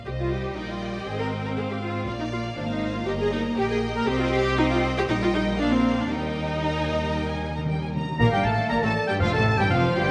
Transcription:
0.05 C2 G3 G4 C5 D#5
0.19 F4
0.31 G4
0.56 A#1 D#4 D5 G5
0.69 F4
0.95 G4
1.06 G#1 C4 G#4 C5
1.19 A#4
1.45 A#4
1.57 G#2 G#4 C5 F5
1.70 G4
1.82 F4
2.06 A#1 A#3 F4 D5 F5
2.20 D#4
2.32 F4
2.56 G#1 D4 C5 F5
2.69 D#4
2.95 F4
3.06 G1 A#3 G4 A#4 D#5 A#5
3.20 G#4
3.32 D#4
3.57 A#1 G4 A#4 D#5 G5
3.69 G#4
3.96 A#4
4.07 C2 C4 G4 C5 D#5 G5
4.22 F4
4.33 G4
4.57 C4 D#4 C5 D#5 G5
4.71 F4
4.97 G4
5.07 A#1 A#2 G3 D#4 D#5 G5
5.22 F4
5.34 D#4
5.57 A#3 D4 A#4 F5
5.72 C4
5.99 D4
6.10 D#2 D#3 G3 D#4 A#4 D#5 G5
6.18 D#3
6.26 D#3
6.34 D#3
6.42 D#3
6.50 D#3
6.57 D#3
6.63 D#3 A#5
6.77 D#3 G#5
6.88 D#3 A#5
6.96 D#3
7.04 D#3
7.10 D#3
7.15 D#3 G5
7.27 D#3 G#5
7.35 D#3
7.43 D#3
7.51 D#3
7.56 D#3 A#5
7.66 D#3 G5
7.73 D#3
7.81 D#3 G#5
7.88 D#3
7.94 D#3 A#5
8.03 D#3
8.11 D#3
8.18 A#1 A#2 A#3 A#4 F5 A#5
8.31 G2 G3 G4 G5
8.44 A1 A2 A3 A4 A5
8.69 A#1 A#2 A#3 A#4 D5 A#5
8.81 A1 A2 A3 A4 A5
9.07 G2 G3 G4 G5
9.18 F1 F2 F3 F4 A4 F5
9.32 A1 A2 A3 A4 A5
9.57 G2 G3 G4 G5
9.70 F1 F2 F3 F4 C5 F5
9.95 G1 G2 G3 G4 G5

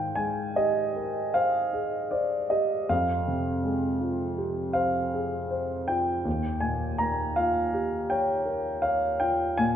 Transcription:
Already playing: G#2 D#3 F5 G5
0.15 G#3 G#5
0.56 G4 D#5
0.96 A#4
1.34 C5 F5
1.73 G#4
2.11 C5 D5
2.50 G4 D#5
2.89 F2 F5
3.28 C3
3.64 G#3
4.00 F4
4.38 G4
4.73 C5 F5
5.14 G#4
5.51 C5
5.88 F4 G5
6.25 D#2
6.60 A#2 G#5
6.98 A#3 A#5
7.36 F4 F5
7.74 G4
8.10 C#5 G5
8.46 A#4
8.82 C#5 F5
9.20 F4 G5
9.58 A#2 G#5

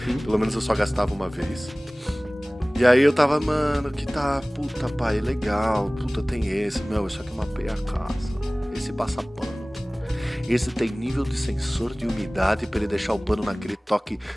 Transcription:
Already playing: A#2 D#3 A#3 C#4 F#4
0.09 C#2, snare, closed hi-hat
0.30 closed hi-hat
0.34 A4
0.40 C2 B3 G4, closed hi-hat
0.75 B2 D3 D4, closed hi-hat
0.96 closed hi-hat
1.08 kick, closed hi-hat
1.40 E2 E4 C5, snare, closed hi-hat
1.75 D#2, open hi-hat
2.07 E2 F#3 G#3 D#4 B4, kick, closed hi-hat
2.42 closed hi-hat
2.60 A3 F#4, kick
2.75 F#2, snare, closed hi-hat
2.95 closed hi-hat
3.07 B3 G#4, closed hi-hat
3.29 muted upright bass stroke
3.41 A1 G#3 B3 C#4, closed hi-hat
3.75 kick, closed hi-hat
4.07 C#2 E4 C#5, snare, closed hi-hat
4.42 A#1, closed hi-hat
4.63 closed hi-hat
4.74 B1 A#2 D#3 C#4 D#4 B4, closed hi-hat
5.07 B3 G#4, closed hi-hat
5.29 kick
5.42 C#2, snare, closed hi-hat
5.74 C2 B2 D3 B3 D4 G4, closed hi-hat
6.08 closed hi-hat
6.29 kick
6.42 kick, closed hi-hat
6.75 E2 E4 C5, snare, closed hi-hat
6.96 kick
7.09 D#2, open hi-hat
7.41 E1 F#3 G#3 D#4 B4, kick, closed hi-hat
7.76 closed hi-hat
7.94 A3 F#4, kick
8.09 F#1, snare, closed hi-hat
8.29 closed hi-hat
8.35 G4
8.41 B3 G#4, closed hi-hat
8.63 muted upright bass stroke
8.75 A1 G#3 B3 C#4, closed hi-hat
9.08 kick, closed hi-hat
9.41 C#2 E4 C#5, snare, closed hi-hat
9.76 A#1, closed hi-hat
10.02 A#4
10.08 B1 A#2 D#3 C#4 D#4 B4, closed hi-hat
10.43 closed hi-hat
10.61 A#3 F#4, kick
10.76 A#1, snare, closed hi-hat
11.08 C2 B2 D3 B3 D4 G4, closed hi-hat
11.43 closed hi-hat
11.76 kick, closed hi-hat
12.02 D5
12.08 B1 E4 C5, snare, closed hi-hat
12.43 D#2, closed hi-hat
12.63 closed hi-hat
12.75 E2 F#3 G#3 D#4 B4, kick, closed hi-hat
13.10 closed hi-hat
13.19 F4
13.28 A3 F#4, kick
13.42 F#2, snare, closed hi-hat
13.63 closed hi-hat

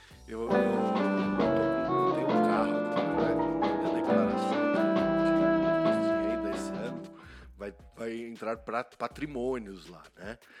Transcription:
0.47 A1 A2 G3 C4 G4 B4, kick, closed hi-hat
0.51 B3 D4 D5
0.73 closed hi-hat
0.77 C4
0.94 G3 C4 D4, cross-stick, closed hi-hat
0.99 D4
1.17 G1, kick, closed hi-hat
1.35 E3 C#4 F#4 A#4
1.39 F#1 F#2 A#3 C#4 E4 E5, kick, cross-stick, closed hi-hat
1.62 closed hi-hat
1.84 C#2, closed hi-hat
1.89 F#4
2.07 kick, closed hi-hat
2.12 D#4
2.25 B1 B2 F3 D4 A4 B4, kick, cross-stick, closed hi-hat
2.29 A3 D4 F4 F5
2.52 closed hi-hat
2.56 D4
2.74 closed hi-hat
2.96 F2 E3 G#3 D4, kick, cross-stick, closed hi-hat
3.14 A#1 D4 G#4
3.18 A#2 A#4 E5, kick, closed hi-hat
3.39 A#5, closed hi-hat
3.62 F2 E3 G#3 D4 G#5, cross-stick, closed hi-hat
3.85 E5, kick, closed hi-hat
4.04 A1 G3 C4 G4, kick, closed hi-hat
4.08 A2 B3 C4 D4 D5
4.30 C4, closed hi-hat
4.51 D4, cross-stick, closed hi-hat
4.73 E2 G3 C4 D4 E4, kick, closed hi-hat
4.95 E2 E3, kick, cross-stick, closed hi-hat
5.18 closed hi-hat
5.40 E2 G3 C4 D4, closed hi-hat
5.62 kick, closed hi-hat
5.85 A1 A2 G3 C4 D4, kick, cross-stick, closed hi-hat
6.07 closed hi-hat
6.30 closed hi-hat
6.52 E2 G3 C4 D4, kick, cross-stick, closed hi-hat
6.74 E2 E3, kick, closed hi-hat
6.97 closed hi-hat
7.18 E2 G3 C4 D4 C6, cross-stick, closed hi-hat
7.40 kick, closed hi-hat

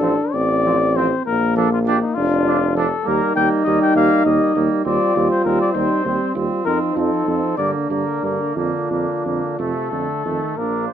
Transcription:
Already playing: A1 D4 A4
0.01 F3 C4
0.32 A1 C4 D5
0.65 F3 C4
0.95 F3 C4 C5
1.26 A#1 A#3 A#4
1.56 F3 D4 A4
1.73 F4
1.86 F3 D4 G4
2.02 D#4
2.14 F1 D4 F4
2.45 F3 D4
2.75 F3 D4 A4
3.04 D#2 G3 A#3 D#4 A#4
3.36 D#2 G3 A#3 G5
3.64 D#2 G3 A#3 D#5
3.82 G5
3.95 D#2 G3 A#3 F5
4.25 D#2 G3 A#3 D#5
4.55 D#2 G3 A#3
4.85 D#2 G3 C4 F4 D5
5.15 D#2 G3 C4
5.31 C5
5.45 D#2 G3 C4 A#4
5.61 D5
5.73 D#2 G3 C4 D#4 C5
6.04 D#2 G3 C4
6.35 D#2 G3 C4 F4
6.64 F2 F3 C4 D#4 A#4
6.95 F2 F3 C4 A4
7.26 F2 F3 C4
7.57 G2 D3 A#3 D4 D5
7.89 G2 D3 A#3 A#4
8.23 G2 D3 A#3
8.56 F2 D3 A#3 D4 F4
8.90 F2 D3 A#3
9.25 F2 D3 A#3
9.58 F2 C3 A3 A4
9.91 F2 D3 A3
10.25 F2 D#3 A3
10.57 A#1 A#3 D4 A#4
10.88 C5

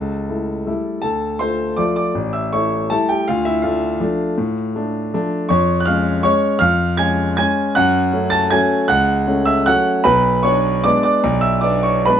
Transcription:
Already playing: C#2 A4 A5
0.29 A3 E4
0.66 G3 A3 E4
1.02 D2 A4 A5
1.39 A3 F4 C5 C6
1.77 F3 A3 F4 D5 D6
1.96 D5 D6
2.15 A1
2.33 E5 E6
2.53 A3 E4 C#5 C#6
2.90 G3 A3 E4 A4 A5
3.09 G4 G5
3.28 D2 F4 F5
3.45 E4 E5
3.62 A3 D4 F4 F5
4.00 F3 A3 D4
4.38 A2
4.75 A3 D4
5.14 F3 A3 D4
5.49 F2 C#5 C#6
5.80 F#6
5.85 G#3 C#4 F5 F6
6.23 G#3 C#4 C#5 C#6
6.59 F2 F5 F6
6.97 G#3 C#4 G#5 G#6
7.37 G#3 C#4 G#5 G#6
7.75 F#2 F#5 F#6
8.13 A3 C#4
8.30 A5 A6
8.50 F#3 A3 C#4 G#5 G#6
8.88 C#2 F#5 F#6
9.27 A3 C#4
9.45 E5 E6
9.66 F#3 A3 C#4 F#5 F#6
10.04 B1 B4 B5
10.43 B3 D4 C#5 C#6
10.84 G#3 B3 D4 D5 D6
11.03 D5 D6
11.24 B1
11.41 E5 E6
11.61 B3 D4 D5 D6
11.83 C#5 C#6
12.05 G#3 B3 D4 B4 B5

